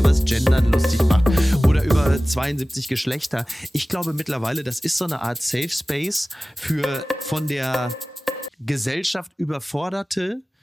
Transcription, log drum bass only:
X:1
M:4/4
L:1/16
Q:"Swing 16ths" 1/4=113
K:Cm
V:1 name="Log drum bass" clef=bass
D,,3 D,,2 E,,2 D,, z C,, C,, z D,, z C,, D,, | z16 | z16 | z16 |]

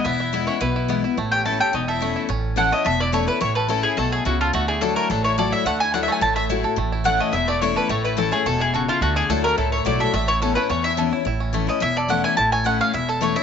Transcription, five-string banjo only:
X:1
M:4/4
L:1/8
Q:1/4=214
K:A
V:1 name="Five-string banjo"
[B,E] E E E E E B, E | A, C E A C A A, E | C2 A A, A E A E | E A C E A, C E A |
A, E D A, D E A E | A, E D A, E A, E A | A, E C A, E A, E A | A, E C A, C E A E |
A, E D A, E A, E A | A, E C A, C E A E | E C A, C E A A, E | E C A, C E A A, E |]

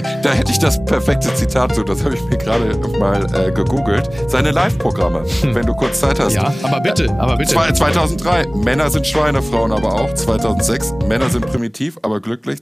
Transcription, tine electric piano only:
X:1
M:4/4
L:1/8
Q:1/4=145
K:Bbdor
V:1 name="Tine electric piano" clef=bass
[C,=E,G,c] E, G,2 c C, E, G, | B,, D, F,2 C B,, D, F, | B,, D, F,2 C, B,, D, F, | F, G, A,2 F F, G, A, |
F, G, A,2 F F, G, A, | D, F, B,2 D D, F, B, | D, F, B,2 D D, F, B, |]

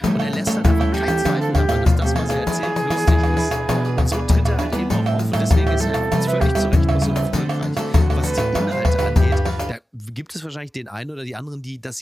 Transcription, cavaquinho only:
X:1
M:4/4
L:1/16
Q:1/4=99
K:Am
V:1 name="Cavaquinho"
[GA^cg] [Acg] z [Acg] [GAcg] [Acg] [GAcg]2 [DA=cf] [Acf] z [Acf]2 [Acf] [DAcf] [Acf] | [E^GBd] [GBd] z [GBd] [EGBd] [GBd] [EGBd]2 [EGBd] [GBd] z [GBd]2 [GBd] [EGBd] [GBd] | [Aceg] [ceg] z [ceg] [Aceg] [ceg] [Aceg]2 [EBce] [Bce] z [Bce]2 [Bce] [EBce] [Bce] | [^FAcd] [Acd] z [Acd] [FAcd] [Acd] [FAcd]2 [DGB=f] [GBf] z [GBf]2 [GBf] [DGBf] [GBf] |]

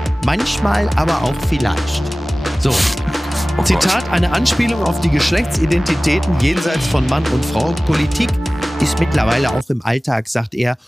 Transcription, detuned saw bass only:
X:1
M:4/4
L:1/8
Q:1/4=175
K:Dm
V:1 name="Detuned saw bass" clef=bass
z2 F,,, D,,4- D,, | D,,2 D,,3 D,,3 | z D,,6- D,, | D,,2 D,,3 D,,3 |
D,,3 D,,2 z2 A,,, | D,,2 D,,3 D,,3 | z D,,6- D,, |]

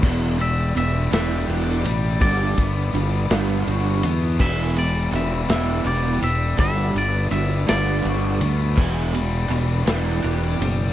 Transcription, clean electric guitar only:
X:1
M:6/8
L:1/8
Q:3/8=55
K:Em
V:1 name="Clean electric guitar"
z e e e3 | d2 z4 | e d e e d e | e d e d3- |
d3 z3 |]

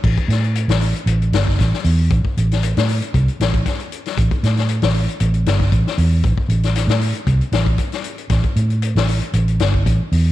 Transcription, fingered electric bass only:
X:1
M:4/4
L:1/16
Q:"Swing 16ths" 1/4=116
K:Am
V:1 name="Fingered electric bass" clef=bass
A,,, z A,,3 A,,,2 z A,,,2 G,,,2 A,,, z E,,2 | A,,, z A,,,3 A,,2 z C,, z A,,,2 z4 | A,,, z A,,3 A,,,2 z A,,,2 G,,,2 A,,, z E,,2 | A,,, z A,,,3 A,,2 z C,, z A,,,2 z4 |
A,,, z A,,3 A,,,2 z A,,,2 G,,,2 A,,, z E,,2 |]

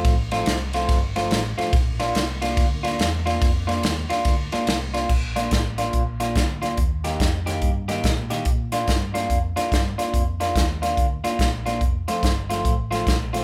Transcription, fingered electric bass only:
X:1
M:4/4
L:1/8
Q:"Swing" 1/4=143
K:Bb
V:1 name="Fingered electric bass" clef=bass
A,,,2 C,,2 G,,,2 A,,, z | B,,,2 C,,2 D,,2 =E,,2 | F,,2 E,, z D,, z C,,2 | B,,,2 A,,,2 B,,,2 D,,2 |
E,,2 F,,2 G,,2 B,,2 | B,,2 G,,2 F,, z G,, z | F,,2 E,,2 D,, z B,,,2 | F,,, z G,,,2 A,,,2 B,,,2 |]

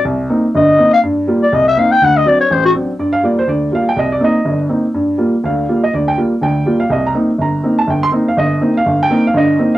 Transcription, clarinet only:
X:1
M:4/4
L:1/8
Q:"Swing" 1/4=245
K:Gm
V:1 name="Clarinet"
z4 e3 f | z3 d e =e f g | ^f e d ^c =c ^F z2 | z8 |
z8 | z8 | z8 | z8 |
z8 | z8 |]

